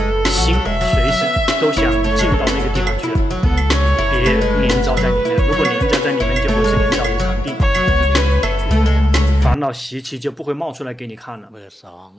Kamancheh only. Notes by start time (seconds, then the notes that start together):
Already playing: A4
0.65 E5
1.78 C#5
2.05 C#5
2.33 A4
3.44 A4
3.71 C#5
4.27 B4
4.83 B4
5.39 C#5
5.82 B4
6.22 C#5
6.50 C#5
7.61 C#5
8.16 B4
8.44 A4